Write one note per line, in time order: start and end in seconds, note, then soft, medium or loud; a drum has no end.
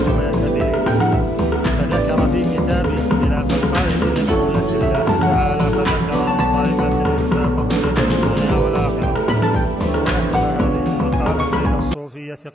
0.00 2.14 D3 medium
0.00 0.11 D4 medium
0.06 0.32 A1 loud
0.06 2.16 G3 medium
0.06 2.13 A3 medium
0.06 2.16 A3 medium
0.06 4.24 B3 medium
0.06 0.14 C#4 medium
0.06 0.20 D4 loud
0.06 2.16 E4 medium
0.06 2.14 E4 medium
0.06 0.21 G4 medium
0.06 2.15 G4 medium
0.06 0.21 B4 loud
0.06 2.15 B4 medium
0.06 kick loud
0.06 shaker medium
0.13 2.16 D4 medium
0.21 shaker medium
0.33 0.83 A1 medium
0.33 open hi-hat medium
0.33 high conga medium
0.33 shaker medium
0.47 0.59 D4 medium
0.47 0.60 G4 medium
0.47 0.60 B4 medium
0.47 shaker medium
0.60 0.85 E5 loud
0.60 kick medium
0.60 low conga medium
0.60 shaker medium
0.73 cross-stick loud
0.73 shaker soft
0.86 1.35 A2 loud
0.86 1.01 G5 loud
0.86 cross-stick loud
0.86 open hi-hat soft
0.86 low conga medium
0.86 shaker medium
1.00 1.12 F#5 loud
1.00 cross-stick loud
1.00 high conga medium
1.12 1.62 E5 medium
1.12 kick loud
1.12 shaker medium
1.27 shaker medium
1.39 1.64 D2 medium
1.39 1.52 D4 medium
1.39 1.52 G4 medium
1.39 1.52 B4 medium
1.39 open hi-hat medium
1.39 high conga medium
1.39 shaker loud
1.52 cross-stick medium
1.52 shaker medium
1.65 1.90 A1 loud
1.65 kick loud
1.65 clap medium
1.65 low conga medium
1.65 shaker medium
1.78 high conga medium
1.78 shaker medium
1.91 2.16 A1 medium
1.91 2.16 D4 medium
1.91 2.16 G4 medium
1.91 2.16 B4 medium
1.91 3.46 D5 loud
1.91 open hi-hat medium
1.91 high conga medium
1.91 low conga medium
1.91 shaker medium
2.05 shaker soft
2.17 2.55 C#2 loud
2.17 4.26 C#3 medium
2.17 4.26 D3 medium
2.17 4.26 G#3 medium
2.17 4.24 B3 medium
2.17 4.26 C#4 medium
2.17 2.31 D4 loud
2.17 4.24 D4 medium
2.17 2.31 F4 medium
2.17 4.26 F4 loud
2.17 4.25 F4 medium
2.17 4.25 G#4 medium
2.17 2.31 B4 loud
2.17 kick loud
2.17 shaker medium
2.32 shaker medium
2.44 open hi-hat medium
2.44 high conga medium
2.44 shaker medium
2.57 2.83 C#2 loud
2.57 2.70 D4 medium
2.57 2.70 F4 medium
2.57 2.70 B4 medium
2.57 shaker medium
2.70 kick medium
2.70 low conga medium
2.70 shaker medium
2.84 3.09 D2 medium
2.84 cross-stick loud
2.84 shaker soft
2.97 open hi-hat soft
2.97 low conga medium
2.97 shaker medium
3.10 3.22 C#2 loud
3.10 cross-stick loud
3.10 high conga medium
3.23 3.36 C#2 loud
3.23 kick loud
3.23 shaker medium
3.37 3.61 B1 medium
3.37 shaker medium
3.49 3.63 D4 medium
3.49 3.63 F4 medium
3.49 3.63 B4 medium
3.49 snare medium
3.49 open hi-hat medium
3.49 high conga medium
3.49 shaker loud
3.63 3.75 C#2 loud
3.63 cross-stick loud
3.63 shaker medium
3.75 4.00 D2 loud
3.75 kick medium
3.75 clap medium
3.75 low conga medium
3.75 shaker medium
3.89 snare medium
3.89 high conga medium
3.89 shaker medium
4.02 4.27 C#2 loud
4.02 4.26 D4 medium
4.02 4.26 F4 medium
4.02 4.26 B4 medium
4.02 cross-stick loud
4.02 open hi-hat medium
4.02 high conga medium
4.02 low conga medium
4.02 shaker medium
4.15 snare medium
4.15 shaker soft
4.27 4.53 F#1 loud
4.27 6.11 E3 medium
4.27 7.93 F#3 medium
4.27 6.11 A3 medium
4.27 6.08 C#4 medium
4.27 6.11 C#4 medium
4.27 6.09 E4 medium
4.27 4.42 E4 loud
4.27 7.93 F#4 loud
4.27 4.42 F#4 medium
4.27 6.09 F#4 medium
4.27 4.42 A4 loud
4.27 6.10 A4 medium
4.27 6.10 C#5 medium
4.27 kick loud
4.27 shaker medium
4.42 shaker medium
4.54 5.04 F#1 medium
4.54 open hi-hat medium
4.54 high conga medium
4.54 shaker medium
4.68 4.80 E4 medium
4.68 4.81 F#4 medium
4.68 4.81 A4 medium
4.68 shaker soft
4.81 5.09 E5 medium
4.81 kick medium
4.81 low conga medium
4.81 shaker medium
4.94 cross-stick loud
4.94 shaker soft
5.07 5.56 F#2 loud
5.07 5.21 A5 loud
5.07 cross-stick medium
5.07 open hi-hat soft
5.07 low conga medium
5.07 shaker medium
5.21 5.83 F#5 medium
5.21 cross-stick loud
5.21 high conga medium
5.33 kick loud
5.33 shaker medium
5.48 shaker soft
5.60 5.84 A1 medium
5.60 5.73 E4 medium
5.60 5.73 F#4 medium
5.60 5.73 A4 medium
5.60 open hi-hat medium
5.60 high conga medium
5.60 shaker loud
5.73 cross-stick medium
5.73 shaker medium
5.86 6.14 F#1 loud
5.86 6.24 B5 loud
5.86 kick loud
5.86 clap loud
5.86 low conga medium
5.86 shaker medium
6.00 high conga medium
6.00 shaker medium
6.11 6.37 B1 loud
6.11 7.95 A3 medium
6.11 7.93 B3 medium
6.11 7.95 B3 medium
6.11 6.37 D4 medium
6.11 7.93 D4 medium
6.11 11.94 D4 medium
6.11 7.93 F#4 medium
6.11 6.37 A4 medium
6.11 7.94 A4 medium
6.11 6.37 B4 medium
6.11 7.94 C#5 medium
6.11 open hi-hat medium
6.11 high conga medium
6.11 low conga medium
6.11 shaker medium
6.26 6.39 A5 loud
6.26 shaker soft
6.38 6.76 B1 loud
6.38 6.52 D4 loud
6.38 6.52 A4 medium
6.38 6.52 B4 loud
6.38 6.77 A5 loud
6.38 shaker medium
6.53 shaker medium
6.65 open hi-hat medium
6.65 high conga medium
6.65 shaker medium
6.78 7.03 B1 loud
6.78 6.91 D4 medium
6.78 6.91 A4 medium
6.78 6.91 B4 medium
6.78 7.81 F#5 medium
6.78 shaker medium
6.92 low conga medium
6.92 shaker medium
7.05 7.30 D2 medium
7.05 cross-stick loud
7.05 shaker soft
7.18 open hi-hat soft
7.18 low conga medium
7.18 shaker medium
7.31 7.43 B1 medium
7.31 cross-stick loud
7.31 high conga medium
7.31 shaker medium
7.44 7.57 B1 loud
7.44 shaker medium
7.58 7.82 A1 medium
7.58 shaker medium
7.70 7.84 D4 medium
7.70 7.84 A4 medium
7.70 7.84 B4 medium
7.70 snare medium
7.70 open hi-hat medium
7.70 high conga medium
7.70 shaker loud
7.84 7.96 B1 medium
7.84 cross-stick loud
7.84 shaker medium
7.96 8.21 A#1 loud
7.96 8.49 G#3 medium
7.96 8.49 A#3 medium
7.96 8.49 C4 medium
7.96 8.48 D4 medium
7.96 8.49 F4 medium
7.96 8.50 F4 medium
7.96 8.50 G#4 medium
7.96 8.50 C5 medium
7.96 clap medium
7.96 low conga medium
7.96 shaker medium
8.10 snare medium
8.10 high conga medium
8.10 shaker medium
8.22 8.48 G#1 loud
8.22 8.47 D4 medium
8.22 8.47 G#4 medium
8.22 8.47 C5 medium
8.22 cross-stick loud
8.22 open hi-hat medium
8.22 high conga medium
8.22 low conga medium
8.22 shaker medium
8.36 snare medium
8.36 shaker soft
8.48 8.74 A1 loud
8.48 10.58 G3 medium
8.48 9.78 A3 medium
8.48 10.58 A3 medium
8.48 11.94 B3 medium
8.48 8.62 D4 loud
8.48 9.78 D4 medium
8.48 10.58 E4 medium
8.48 9.78 E4 medium
8.48 8.63 G4 medium
8.48 9.79 G4 medium
8.48 8.57 A#4 medium
8.48 8.63 B4 loud
8.48 kick loud
8.48 shaker medium
8.58 9.83 B4 medium
8.63 shaker medium
8.75 9.25 A1 loud
8.75 open hi-hat medium
8.75 high conga medium
8.75 shaker medium
8.89 9.01 D4 medium
8.89 9.02 G4 medium
8.89 9.02 B4 medium
8.89 shaker medium
9.02 9.27 G5 medium
9.02 kick medium
9.02 low conga medium
9.02 shaker medium
9.15 cross-stick loud
9.15 shaker soft
9.28 9.77 A2 loud
9.28 9.42 B5 loud
9.28 cross-stick medium
9.28 open hi-hat soft
9.28 low conga medium
9.28 shaker medium
9.41 9.54 A5 medium
9.41 cross-stick loud
9.41 high conga medium
9.54 10.04 G5 medium
9.54 kick loud
9.54 shaker medium
9.69 shaker medium
9.80 10.05 D2 medium
9.80 10.60 A3 medium
9.80 9.94 D4 medium
9.80 10.58 D4 soft
9.80 10.60 E4 soft
9.80 9.94 G4 medium
9.80 10.60 G4 soft
9.80 9.94 B4 medium
9.80 9.88 C5 soft
9.80 open hi-hat medium
9.80 high conga medium
9.80 shaker loud
9.89 10.61 C#5 medium
9.94 cross-stick loud
9.94 shaker medium
10.07 10.32 A1 loud
10.07 kick loud
10.07 clap medium
10.07 low conga medium
10.07 shaker medium
10.20 high conga medium
10.20 shaker medium
10.33 10.58 A1 medium
10.33 10.58 D4 medium
10.33 10.58 G4 medium
10.33 10.58 B4 medium
10.33 10.59 F#5 loud
10.33 open hi-hat medium
10.33 high conga medium
10.33 low conga medium
10.33 shaker medium
10.47 shaker soft
10.59 10.97 C#2 loud
10.59 11.94 C#3 medium
10.59 11.94 G#3 medium
10.59 11.94 B3 medium
10.59 10.73 D4 loud
10.59 11.94 D4 medium
10.59 10.73 F4 medium
10.59 11.94 F4 loud
10.59 11.94 F4 medium
10.59 11.94 G#4 medium
10.59 10.73 B4 loud
10.59 11.94 C#5 medium
10.59 kick loud
10.59 shaker medium
10.74 shaker medium
10.86 open hi-hat medium
10.86 high conga medium
10.86 shaker medium
10.99 11.24 C#2 loud
10.99 11.12 D4 medium
10.99 11.12 F4 medium
10.99 11.12 B4 medium
10.99 shaker medium
11.12 11.40 G#5 medium
11.12 kick medium
11.12 low conga medium
11.12 shaker medium
11.26 11.51 D2 medium
11.26 cross-stick loud
11.26 shaker soft
11.39 11.53 C#6 loud
11.39 open hi-hat soft
11.39 low conga medium
11.39 shaker medium
11.52 11.64 C#2 medium
11.52 11.65 B5 loud
11.52 cross-stick loud
11.52 high conga medium
11.65 11.78 C#2 loud
11.65 11.94 G#5 medium
11.65 kick loud
11.65 shaker medium
11.79 11.94 B1 medium
11.79 shaker medium
11.91 11.94 D4 medium